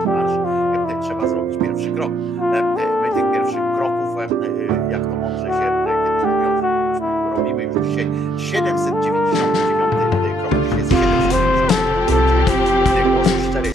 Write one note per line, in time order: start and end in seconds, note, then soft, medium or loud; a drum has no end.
0.00 1.57 F2 medium
0.00 1.57 C3 medium
0.00 0.04 C4 medium
0.00 1.22 F4 medium
0.00 0.05 A4 medium
0.00 1.23 C5 medium
0.04 1.16 F3 soft
0.04 1.16 C4 soft
0.04 0.46 G4 medium
0.04 1.17 A4 soft
0.04 1.17 D5 medium
0.44 0.86 F4 medium
0.85 1.43 E4 medium
1.21 1.58 C4 medium
1.21 1.59 F4 medium
1.21 1.59 A4 soft
1.21 1.59 C5 medium
1.60 4.65 A#2 medium
1.60 4.65 F3 medium
1.60 3.08 A#3 medium
1.60 3.07 C4 medium
1.60 3.08 D4 medium
1.60 3.08 F4 medium
2.39 2.78 F4 medium
2.76 3.14 A4 medium
3.13 4.25 C4 soft
3.13 4.25 D4 soft
3.13 4.25 F4 soft
3.13 3.52 G4 medium
3.13 4.26 A#4 medium
3.52 4.26 F4 medium
4.30 4.67 C4 medium
4.30 4.67 D4 medium
4.30 4.68 F4 medium
4.30 4.68 G4 medium
4.68 7.73 D2 medium
4.68 7.73 A2 medium
4.68 6.15 A3 medium
4.68 6.15 D4 medium
4.68 6.15 F#4 medium
4.68 6.16 A4 medium
4.68 swell medium
5.48 5.88 F#4 medium
5.86 6.26 A4 medium
6.22 7.32 A3 medium
6.22 7.32 D4 soft
6.22 6.61 G4 medium
6.22 7.33 A4 medium
6.22 7.32 F#5 soft
6.62 6.98 F#4 medium
7.00 7.54 E4 medium
7.36 7.73 A3 medium
7.36 7.74 D4 medium
7.36 7.75 F#4 medium
7.36 7.75 C5 medium
7.75 10.86 G2 medium
7.75 10.86 D3 medium
7.75 9.23 A3 medium
7.75 9.23 D4 medium
7.75 9.24 G4 medium
7.75 9.24 A4 medium
8.55 8.94 F4 medium
8.93 9.13 A4 medium
9.12 9.34 A#4 medium
9.31 10.45 A3 soft
9.31 10.45 D4 soft
9.31 10.45 G4 soft
9.31 10.51 A4 medium
9.31 10.45 A4 soft
9.31 snare soft
9.54 snare soft
9.92 high tom soft
10.12 mid tom medium
10.51 10.88 A3 medium
10.51 10.88 D4 medium
10.51 10.89 G4 medium
10.51 10.89 A4 medium
10.51 floor tom medium
10.72 floor tom medium
10.90 12.04 F1 medium
10.90 12.04 C3 medium
10.90 13.72 F3 medium
10.90 12.02 C4 medium
10.90 13.72 C4 medium
10.90 12.02 F4 medium
10.90 11.33 F4 medium
10.90 13.72 G4 medium
10.90 12.02 G4 medium
10.90 12.02 A4 medium
10.90 kick loud
10.90 crash medium
10.90 impact medium
11.30 11.72 C5 medium
11.30 closed hi-hat medium
11.69 12.08 A4 medium
11.69 snare loud
11.69 closed hi-hat medium
12.06 12.44 C2 medium
12.06 12.99 C4 medium
12.06 13.00 F4 medium
12.06 13.00 G4 medium
12.06 13.00 A4 medium
12.06 closed hi-hat medium
12.11 12.51 A4 medium
12.47 13.60 F1 medium
12.47 13.65 G4 medium
12.47 kick medium
12.47 closed hi-hat medium
12.66 closed hi-hat soft
12.86 kick medium
12.86 closed hi-hat medium
13.04 13.72 C4 medium
13.04 13.72 F4 medium
13.04 13.72 G4 medium
13.04 13.72 A4 medium
13.24 snare loud
13.24 closed hi-hat medium
13.64 13.72 F1 medium
13.64 closed hi-hat medium